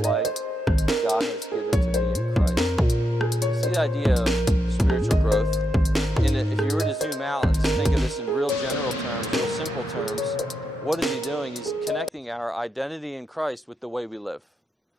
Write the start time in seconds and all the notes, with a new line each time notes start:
Already playing: G#2
0.04 D#5, closed hi-hat
0.25 C5, closed hi-hat
0.36 closed hi-hat
0.67 G#1, kick, cross-stick
0.78 closed hi-hat
0.88 A#4, snare
1.09 closed hi-hat
1.21 snare
1.42 closed hi-hat
1.52 G#4
1.73 A#1 C#5, kick, closed hi-hat
1.94 C5, closed hi-hat
2.15 A#2, closed hi-hat
2.36 A#1, kick
2.47 closed hi-hat
2.57 F2 A#4, snare
2.78 A#2, kick
2.90 closed hi-hat
3.21 G#4, cross-stick
3.32 closed hi-hat
3.42 C#5, closed hi-hat
3.63 C5, closed hi-hat
3.74 closed hi-hat
4.05 A#1, kick
4.16 closed hi-hat
4.26 A#4, snare
4.47 A#1, kick, closed hi-hat
4.80 A#1, kick, closed hi-hat
4.90 G#4, cross-stick
5.01 A#2
5.11 G#1 D#5, kick, closed hi-hat
5.31 C5, closed hi-hat
5.53 closed hi-hat
5.74 G#1, kick
5.85 closed hi-hat
5.95 A#4, snare
6.16 G#2, kick
6.28 closed hi-hat
6.59 G#4, cross-stick
6.70 closed hi-hat
6.80 D#5, closed hi-hat
7.01 C5, closed hi-hat
7.12 closed hi-hat
7.43 G#1, kick, cross-stick
7.54 closed hi-hat
7.64 A#4, snare
7.75 G#2
7.85 G#1, kick, closed hi-hat
7.97 snare
8.28 G#4
8.49 C#5, closed hi-hat, downlifter
8.70 C5, closed hi-hat
8.91 closed hi-hat
9.23 closed hi-hat
9.33 A#4, snare
9.66 closed hi-hat
9.97 G#4
10.08 closed hi-hat
10.18 C#5, closed hi-hat
10.39 C5, closed hi-hat
10.50 closed hi-hat
10.92 closed hi-hat
11.02 A#4, snare
11.24 closed hi-hat
11.56 closed hi-hat
11.66 G#4
11.87 D#5, closed hi-hat